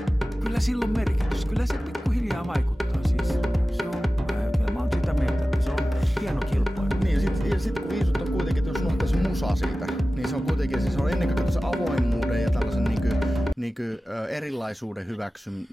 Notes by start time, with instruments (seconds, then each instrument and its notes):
Already playing: analog synth pad G3 D4 A4 A#4
0.07 sub bass G1, kick
0.21 cross-stick, high conga, low conga
0.32 muted conga
0.46 cross-stick
0.56 sub bass G1, kick, muted conga
0.82 sub bass G1, cross-stick, muted conga
0.95 kick, high conga
1.06 kick, cross-stick, djembe bass
1.20 djembe slap, muted conga, high conga
1.31 cross-stick, djembe tone, high conga
1.46 muted conga
1.56 kick, djembe bass
1.70 cross-stick, djembe slap, muted conga
1.80 djembe tone, high conga
1.95 cross-stick, djembe slap, muted conga
2.06 kick
2.20 high conga
2.30 cross-stick, muted conga, djembe tone, low conga
2.44 high conga
2.55 sub bass A#1, analog synth pad A#3 F4 C5 D5, kick, cross-stick, muted conga
2.80 sub bass A#1, cross-stick, muted conga
2.94 kick, djembe tone, high conga
3.05 kick, djembe bass
3.19 cross-stick, muted conga, high conga
3.30 high conga, djembe tone
3.43 cross-stick, muted conga, low conga
3.54 kick, djembe tone
3.69 muted conga
3.80 cross-stick, high conga
3.93 djembe slap, muted conga, djembe tone
4.04 sub bass A#1, kick, cross-stick
4.18 high conga, low conga
4.29 cross-stick, muted conga
4.54 sub bass C2, analog synth pad C4 G4 D#5, kick, muted conga
4.68 cross-stick
4.79 sub bass C2, muted conga
4.92 kick, cross-stick, high conga
5.04 kick, djembe bass
5.17 muted conga, djembe slap, high conga
5.28 cross-stick, djembe tone, high conga
5.42 muted conga
5.53 kick, cross-stick, djembe bass
5.66 djembe slap, muted conga
5.77 cross-stick, djembe tone, high conga
5.92 djembe slap, muted conga
6.03 sub bass G1, kick
6.16 cross-stick, high conga
6.27 muted conga, djembe tone, low conga
6.42 cross-stick, high conga
6.52 sub bass G1, kalimba G3, analog synth pad G3 D4 A4 A#4, kick, muted conga
6.66 cross-stick
6.77 sub bass G1, kalimba G3, muted conga
6.91 kalimba F3, kick, cross-stick, high conga, djembe tone
7.01 kalimba A#3, kick, djembe bass
7.15 muted conga, high conga
7.26 kalimba C4, cross-stick, high conga, djembe tone
7.41 muted conga, low conga
7.52 kick, cross-stick, djembe tone
7.65 muted conga
7.75 cross-stick, high conga
7.89 kalimba C4, djembe slap, muted conga, djembe tone
8.01 sub bass G1, kalimba A#3, kick
8.15 cross-stick, high conga, low conga
8.26 kalimba C4, muted conga
8.40 kalimba D3, cross-stick
8.51 sub bass G1, kalimba G3, kick, muted conga
8.75 sub bass G1, kalimba G3, cross-stick, muted conga
8.89 kalimba F3, kick, high conga
9.00 kalimba A#3, kick, cross-stick, djembe bass
9.13 djembe slap, muted conga, high conga
9.25 kalimba C4, cross-stick, high conga, djembe tone
9.39 muted conga
9.50 kick, djembe bass
9.63 cross-stick, djembe slap, muted conga
9.74 high conga, djembe tone
9.88 kalimba C4, cross-stick, djembe slap, muted conga
9.99 kalimba A#3, kick
10.13 high conga
10.24 kalimba C4, cross-stick, muted conga, djembe tone, low conga
10.38 kalimba D3, high conga
10.48 sub bass A#1, kalimba G3, analog synth pad A#3 F4 C5 D5, kick, cross-stick, muted conga
10.74 sub bass A#1, kalimba G3, cross-stick, muted conga
10.87 kalimba F3, kick, high conga, djembe tone
10.98 kalimba A#3, kick, djembe bass
11.12 cross-stick, muted conga, high conga
11.23 kalimba C4, high conga, djembe tone
11.37 cross-stick, muted conga, low conga
11.48 kick, djembe tone
11.62 muted conga
11.73 cross-stick, high conga
11.86 kalimba C4, muted conga, djembe slap, djembe tone
11.98 sub bass A#1, kalimba A#3, kick, cross-stick
12.12 high conga, low conga
12.22 kalimba C4, cross-stick, muted conga
12.36 kalimba D3
12.47 sub bass C2, kalimba G3, analog synth pad C4 G4 D#5, kick, muted conga
12.62 cross-stick
12.72 sub bass C2, kalimba G3, muted conga
12.86 kalimba F3, kick, cross-stick, djembe tone, high conga
12.97 kalimba A#3, kick, djembe bass
13.11 muted conga, djembe slap, high conga
13.21 kalimba C4, cross-stick, djembe tone, high conga
13.36 muted conga, low conga
13.46 sub bass G1, cross-stick, djembe bass